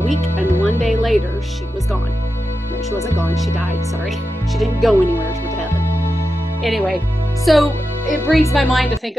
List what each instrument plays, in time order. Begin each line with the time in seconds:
Already playing: fretless electric bass E2, string section G#3 D4 E4 B4
0.50 fretless electric bass E2
0.82 fretless electric bass B1
1.80 fretless electric bass A1, string section A3 C#4 E4 B4
3.11 fretless electric bass E2
4.41 fretless electric bass A1, string section A4
5.71 fretless electric bass E2
7.02 fretless electric bass G#1, string section G#3 F#4 B4
8.33 fretless electric bass B1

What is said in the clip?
week and one day later, she was gone. No, she wasn't gone. She died. Sorry. She didn't go anywhere. She went to heaven. Anyway, so it brings my mind to think